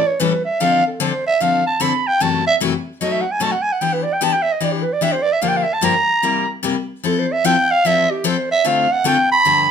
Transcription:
0.07 0.22 C#5 medium
0.20 0.31 A2 medium
0.20 0.31 E3 medium
0.20 0.32 G3 medium
0.20 0.32 C#4 medium
0.20 0.32 E4 medium
0.20 0.32 A4 medium
0.20 0.45 B4 medium
0.45 0.62 E5 medium
0.60 0.81 D3 medium
0.60 0.82 F3 medium
0.60 0.82 C4 medium
0.60 0.82 D4 medium
0.60 0.82 A4 medium
0.60 0.86 F5 loud
0.87 1.03 A4 medium
1.00 1.11 D3 medium
1.00 1.11 F3 medium
1.00 1.12 C4 medium
1.00 1.12 D4 medium
1.00 1.12 A4 loud
1.00 1.26 C5 medium
1.27 1.43 E5 loud
1.41 1.62 D3 medium
1.41 1.62 F3 medium
1.41 1.62 C4 medium
1.41 1.62 D4 medium
1.41 1.63 A4 medium
1.41 1.66 F5 medium
1.67 1.83 A5 medium
1.80 1.92 D3 medium
1.80 1.92 F3 medium
1.80 1.92 C4 medium
1.80 1.92 D4 medium
1.80 1.92 A4 medium
1.80 2.09 B5 medium
2.07 2.23 G5 loud
2.20 2.42 F#2 medium
2.20 2.42 C3 medium
2.20 2.42 E3 medium
2.20 2.42 A3 medium
2.20 2.42 E4 medium
2.20 2.43 F#4 medium
2.20 2.47 A5 medium
2.47 2.56 E5 loud
2.60 2.72 F#2 medium
2.60 2.72 C3 medium
2.60 2.72 E3 medium
2.60 2.72 A3 medium
2.60 2.72 E4 medium
2.60 2.73 F#4 loud
3.01 3.22 B2 medium
3.01 3.22 F#3 medium
3.01 3.23 A3 medium
3.01 3.23 D#4 medium
3.01 3.23 F#4 medium
3.01 3.14 D#5 medium
3.12 3.23 E5 medium
3.21 3.33 F#5 medium
3.32 3.44 G#5 medium
3.40 3.52 B2 medium
3.40 3.52 F#3 medium
3.40 3.52 A3 medium
3.40 3.53 D#4 medium
3.40 3.53 F#4 medium
3.40 3.54 A5 medium
3.52 3.64 F#5 medium
3.62 3.74 G#5 loud
3.72 3.83 F#5 medium
3.81 4.03 E3 medium
3.81 4.03 B3 medium
3.81 4.03 D4 medium
3.81 4.03 G4 medium
3.81 3.95 G5 medium
3.93 4.05 B4 medium
4.03 4.15 D5 loud
4.13 4.25 G5 medium
4.21 4.33 E3 medium
4.21 4.33 B3 medium
4.21 4.33 D4 medium
4.21 4.33 G4 loud
4.21 4.34 A5 medium
4.33 4.44 G5 medium
4.43 4.54 E5 loud
4.53 4.65 D#5 medium
4.61 4.83 E3 medium
4.61 4.83 B3 medium
4.61 4.83 D4 medium
4.61 4.83 G4 medium
4.61 4.74 D5 medium
4.73 4.84 G4 medium
4.83 4.95 B4 medium
4.93 5.04 D5 medium
5.01 5.13 E3 medium
5.01 5.13 B3 medium
5.01 5.13 D4 medium
5.01 5.14 G4 medium
5.01 5.14 E5 medium
5.12 5.24 C5 medium
5.23 5.34 D5 loud
5.33 5.44 E5 medium
5.42 5.63 G2 medium
5.42 5.63 D3 medium
5.42 5.64 F3 medium
5.42 5.64 A#3 medium
5.42 5.64 D4 medium
5.42 5.64 G4 medium
5.42 5.50 F5 medium
5.49 5.58 G5 medium
5.57 5.64 F5 medium
5.63 5.75 E5 loud
5.74 5.86 A5 medium
5.81 5.93 G2 medium
5.81 5.94 D3 medium
5.81 5.94 F3 loud
5.81 5.94 A#3 medium
5.81 5.94 D4 medium
5.81 5.94 G4 medium
5.81 6.49 A#5 loud
6.23 6.44 C3 medium
6.23 6.44 G3 medium
6.23 6.44 A#3 medium
6.23 6.45 E4 medium
6.23 6.45 G4 medium
6.63 6.74 C3 medium
6.63 6.75 G3 medium
6.63 6.75 A#3 medium
6.63 6.75 E4 medium
6.63 6.75 G4 medium
7.04 7.25 F3 medium
7.04 7.25 C4 medium
7.04 7.25 E4 medium
7.04 7.25 A4 medium
7.04 7.21 A4 medium
7.19 7.34 C5 medium
7.32 7.47 E5 loud
7.44 7.55 F3 loud
7.44 7.55 C4 medium
7.44 7.56 E4 loud
7.44 7.56 A4 loud
7.44 7.73 G5 loud
7.71 7.88 F5 loud
7.85 8.06 F3 medium
7.85 8.06 C4 medium
7.85 8.06 E4 medium
7.85 8.06 A4 medium
7.85 8.12 E5 loud
8.11 8.28 G4 medium
8.24 8.35 F3 loud
8.24 8.36 C4 loud
8.24 8.36 E4 loud
8.24 8.36 A4 medium
8.24 8.50 C5 medium
8.51 8.69 E5 loud
8.64 8.86 D3 medium
8.64 8.86 A3 medium
8.64 8.86 C4 medium
8.64 8.86 F4 medium
8.64 8.86 A4 medium
8.64 8.93 F5 medium
8.92 9.09 F#5 loud
9.04 9.16 D3 medium
9.04 9.16 A3 loud
9.04 9.16 C4 medium
9.04 9.16 F4 medium
9.04 9.16 A4 medium
9.04 9.31 G5 loud
9.32 9.71 B5 loud
9.45 9.66 G2 medium
9.45 9.66 D3 medium
9.45 9.67 F3 medium
9.45 9.67 B3 medium
9.45 9.67 D4 medium
9.45 9.67 G4 medium

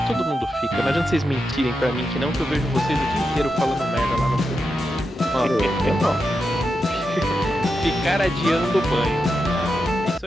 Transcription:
0.00 0.11 A#2 medium
0.00 0.12 G5 medium
0.13 0.34 E5 medium
0.33 0.52 G5 medium
0.53 0.74 E5 medium
0.71 0.92 G1 medium
0.71 0.90 G2 loud
0.71 1.12 F5 medium
0.91 1.12 G1 medium
0.91 1.08 G2 medium
1.12 1.32 G1 medium
1.12 1.29 G2 medium
1.33 1.52 A#1 medium
1.33 1.52 A#2 medium
1.52 1.92 C#2 medium
1.52 1.93 C#3 medium
1.94 2.32 A#1 medium
1.94 2.33 A#2 medium
2.34 2.54 C2 medium
2.34 2.54 C3 loud
2.34 kick loud
2.34 closed hi-hat medium
2.55 2.74 C2 medium
2.55 2.72 C3 medium
2.55 kick medium
2.55 closed hi-hat medium
2.75 2.95 C2 medium
2.75 2.92 C3 medium
2.75 3.20 A5 medium
2.75 snare loud
2.75 closed hi-hat medium
2.95 3.34 D#2 medium
2.95 3.36 D#3 medium
2.95 kick medium
2.95 closed hi-hat medium
3.16 3.40 G5 medium
3.16 closed hi-hat medium
3.36 3.57 E5 medium
3.36 kick medium
3.36 closed hi-hat medium
3.56 3.77 G5 medium
3.56 snare loud
3.56 closed hi-hat medium
3.77 4.01 E5 medium
3.77 closed hi-hat medium
3.96 4.16 C2 medium
3.96 4.15 C3 loud
3.96 4.38 C6 medium
3.96 kick loud
3.96 closed hi-hat medium
4.16 4.37 C2 medium
4.16 4.33 C3 medium
4.16 kick medium
4.16 closed hi-hat medium
4.37 4.57 C2 medium
4.37 4.54 C3 medium
4.37 snare loud
4.37 closed hi-hat medium
4.57 4.96 D#2 medium
4.57 4.98 D#3 loud
4.57 kick medium
4.57 closed hi-hat medium
4.79 closed hi-hat medium
4.99 kick medium
4.99 closed hi-hat medium
5.19 5.41 E5 medium
5.19 snare loud
5.19 closed hi-hat medium
5.39 5.60 D5 medium
5.39 closed hi-hat medium
5.59 5.79 G1 medium
5.59 5.78 G2 loud
5.59 5.84 B4 medium
5.59 kick loud
5.59 closed hi-hat medium
5.80 5.99 G1 medium
5.80 5.96 G2 medium
5.80 6.01 A4 medium
5.80 kick medium
5.80 closed hi-hat medium
6.00 6.19 G1 medium
6.00 6.17 G2 medium
6.00 6.21 E5 medium
6.00 snare loud
6.00 closed hi-hat medium
6.20 6.58 A#1 medium
6.20 6.60 A#2 medium
6.20 6.43 D5 medium
6.20 kick medium
6.20 closed hi-hat medium
6.41 6.61 B4 medium
6.41 closed hi-hat medium
6.61 6.82 A4 medium
6.61 kick medium
6.61 closed hi-hat medium
6.82 7.05 E5 medium
6.82 snare loud
6.82 closed hi-hat medium
7.02 7.26 D5 medium
7.02 closed hi-hat medium
7.21 7.41 G1 medium
7.21 7.42 G2 loud
7.21 7.46 B4 medium
7.21 kick loud
7.21 closed hi-hat medium
7.42 7.61 G1 medium
7.42 7.59 G2 medium
7.42 7.66 A4 medium
7.42 kick medium
7.42 closed hi-hat medium
7.62 7.82 G1 medium
7.62 7.79 G2 medium
7.62 8.03 G4 medium
7.62 snare loud
7.62 closed hi-hat medium
7.83 8.02 A#1 medium
7.83 8.03 A#2 medium
7.83 kick medium
7.83 closed hi-hat medium
8.03 8.42 C#2 medium
8.03 8.44 C#3 medium
8.03 closed hi-hat medium
8.24 kick medium
8.24 closed hi-hat medium
8.43 8.82 A#1 medium
8.43 8.84 A#2 medium
8.43 8.67 E5 medium
8.43 snare medium
8.43 closed hi-hat medium
8.64 8.87 D5 medium
8.64 closed hi-hat medium
8.84 9.04 D2 medium
8.84 9.04 D3 medium
8.84 9.07 B4 medium
8.84 kick loud
8.84 closed hi-hat medium
9.05 9.24 D2 medium
9.05 9.22 D3 medium
9.05 9.25 A4 medium
9.05 kick medium
9.05 closed hi-hat medium
9.24 9.44 D2 medium
9.24 9.42 D3 medium
9.24 9.49 E5 medium
9.24 snare loud
9.24 closed hi-hat medium
9.45 9.84 F2 medium
9.45 9.86 F3 loud
9.45 9.67 D5 medium
9.45 kick medium
9.45 closed hi-hat medium
9.66 9.86 B4 medium
9.66 closed hi-hat medium
9.86 10.09 A4 medium
9.86 kick medium
9.86 closed hi-hat medium
10.06 10.18 E5 medium
10.06 snare loud
10.06 closed hi-hat medium

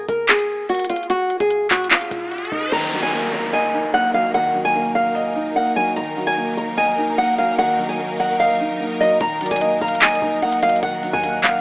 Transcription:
0.09 0.77 F#1 loud
0.09 0.25 A#4 medium
0.09 closed hi-hat medium
0.29 0.67 G#4 medium
0.29 clap loud
0.29 closed hi-hat soft
0.39 closed hi-hat medium
0.69 0.86 F#4 medium
0.69 closed hi-hat soft
0.74 closed hi-hat medium
0.79 closed hi-hat medium
0.85 closed hi-hat medium
0.90 1.06 F4 medium
0.90 closed hi-hat medium
0.96 closed hi-hat medium
1.03 closed hi-hat soft
1.10 1.38 F#4 loud
1.10 closed hi-hat medium
1.10 riser medium
1.30 closed hi-hat soft
1.30 open hi-hat medium
1.40 1.70 D#1 loud
1.40 1.69 G#4 medium
1.40 closed hi-hat medium
1.50 closed hi-hat medium
1.71 2.10 D#1 loud
1.71 1.88 F#4 medium
1.71 clap loud
1.71 closed hi-hat medium
1.77 closed hi-hat medium
1.84 closed hi-hat medium
1.91 2.48 F4 medium
1.91 clap loud
1.91 closed hi-hat medium
2.01 closed hi-hat medium
2.11 2.50 D#1 loud
2.11 closed hi-hat medium
2.32 closed hi-hat soft
2.38 closed hi-hat medium
2.45 closed hi-hat medium
2.52 2.71 D#1 loud
2.52 2.69 D#4 medium
2.72 3.73 D#3 loud
2.72 11.60 F#3 medium
2.72 5.93 A#3 medium
2.72 11.60 D#4 medium
2.72 11.60 A#4 medium
2.72 3.01 A#5 loud
2.72 downlifter medium
2.92 3.94 F#3 medium
3.02 3.31 G#5 medium
3.13 3.92 A#3 medium
3.33 3.50 A#5 medium
3.53 4.54 D#5 loud
3.53 3.91 G#5 medium
3.73 4.75 D#4 medium
3.94 4.74 A#3 medium
3.94 4.11 F#5 medium
4.14 4.53 F#3 medium
4.14 4.31 F5 medium
4.34 5.35 D#3 loud
4.34 4.63 F#5 loud
4.54 5.56 F#3 medium
4.65 4.93 G#5 medium
4.75 5.54 A#3 loud
4.95 5.52 F5 medium
5.15 5.96 D#5 loud
5.35 5.96 D#4 medium
5.56 5.96 A#3 medium
5.56 5.73 F#5 medium
5.76 5.96 F#3 medium
5.76 5.93 G#5 medium
5.96 6.98 D#3 medium
5.96 9.18 A#3 medium
5.96 6.25 A#5 loud
6.17 7.18 F#3 medium
6.27 6.55 G#5 medium
6.37 7.17 A#3 medium
6.57 6.74 A#5 medium
6.77 7.79 D#5 loud
6.77 7.16 G#5 medium
6.98 7.99 D#4 medium
7.18 7.98 A#3 medium
7.18 7.35 F#5 medium
7.38 7.77 F#3 medium
7.38 7.55 F5 medium
7.58 8.60 D#3 loud
7.58 7.87 F#5 loud
7.79 8.80 F#3 medium
7.89 8.17 G#5 medium
7.99 8.79 A#3 medium
8.20 8.36 F#5 medium
8.40 9.21 D#5 loud
8.40 8.97 F5 medium
8.60 9.21 D#4 medium
8.80 9.21 A#3 medium
9.00 9.21 F#3 medium
9.00 9.17 D#5 medium
9.21 9.50 D#1 loud
9.21 10.22 D#3 loud
9.21 11.60 A#3 medium
9.21 9.49 A#5 loud
9.21 closed hi-hat loud
9.41 10.42 F#3 medium
9.41 9.60 D5 medium
9.41 closed hi-hat medium
9.41 open hi-hat medium
9.46 closed hi-hat medium
9.51 9.73 D#1 loud
9.51 9.80 G#5 medium
9.51 closed hi-hat medium
9.56 closed hi-hat medium
9.61 10.41 A#3 medium
9.61 9.81 D#5 medium
9.61 closed hi-hat medium
9.71 9.81 D#2 loud
9.81 10.20 D#1 loud
9.81 10.01 F5 loud
9.81 9.98 A#5 medium
9.81 closed hi-hat soft
9.88 closed hi-hat medium
9.95 closed hi-hat medium
10.02 11.03 D#5 loud
10.02 10.21 D#5 medium
10.02 10.40 G#5 medium
10.02 clap loud
10.02 closed hi-hat soft
10.09 closed hi-hat medium
10.15 closed hi-hat medium
10.22 10.61 D#1 loud
10.22 11.23 D#4 medium
10.22 10.79 D#5 medium
10.42 11.23 A#3 medium
10.42 10.59 F#5 medium
10.42 closed hi-hat soft
10.52 closed hi-hat medium
10.62 11.01 F#3 medium
10.62 10.79 F5 medium
10.62 closed hi-hat medium
10.69 closed hi-hat medium
10.76 closed hi-hat soft
10.83 11.12 D#1 loud
10.83 11.60 D#3 loud
10.83 11.11 F#5 loud
10.83 11.60 F#5 loud
10.83 closed hi-hat medium
11.03 11.60 F#3 medium
11.03 open hi-hat medium
11.13 11.43 D#2 loud
11.13 11.42 G#5 medium
11.23 11.60 A#3 medium
11.23 closed hi-hat medium
11.44 11.60 D#1 loud
11.44 11.60 F5 medium
11.44 clap loud
11.44 closed hi-hat medium

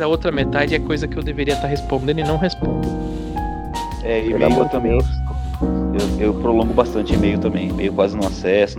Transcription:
0.00 0.33 F2 medium
0.00 0.33 A3 soft
0.00 0.35 C#4 soft
0.00 0.37 D#4 soft
0.00 0.39 G#4 soft
0.30 2.58 G#3 soft
0.30 2.60 C4 soft
0.37 2.58 A#1 medium
0.37 2.62 C#4 soft
0.37 brush sweep soft
0.41 2.64 F4 soft
1.49 2.26 F5 medium
1.49 brush sweep soft
1.49 snare soft
1.49 hi-hat pedal soft
2.22 3.31 G5 medium
2.22 snare soft
2.61 4.83 G1 medium
2.61 4.86 F3 soft
2.61 4.86 A#3 soft
2.61 4.87 B3 soft
2.61 4.87 D#4 soft
2.61 brush sweep soft
3.36 3.75 G#5 medium
3.74 4.45 A#5 medium
3.74 brush sweep soft
3.74 snare soft
3.74 hi-hat pedal soft
4.49 8.68 F#5 medium
4.49 snare soft
4.87 7.07 C2 medium
4.87 brush sweep soft
5.61 7.08 F#3 soft
5.61 7.11 A#3 soft
5.61 7.09 C4 soft
5.61 7.08 D#4 medium
5.99 6.51 C5 soft
5.99 brush sweep soft
5.99 snare soft
5.99 hi-hat pedal soft
6.27 6.74 A#4 soft
6.55 6.89 F#4 soft
6.82 7.21 F4 soft
7.09 8.68 F2 medium
7.09 8.68 F#3 soft
7.09 8.68 A3 soft
7.09 8.68 C4 soft
7.09 8.68 D#4 medium
7.09 brush sweep soft
7.09 snare soft
8.21 brush sweep soft
8.21 snare soft
8.21 hi-hat pedal soft

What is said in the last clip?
a outra metade é coisa que eu deveria estar tá respondendo e não respondo. É, e-mail eu também. Eu, eu, prolongo bastante e-mail também. E-mail quase não acesso,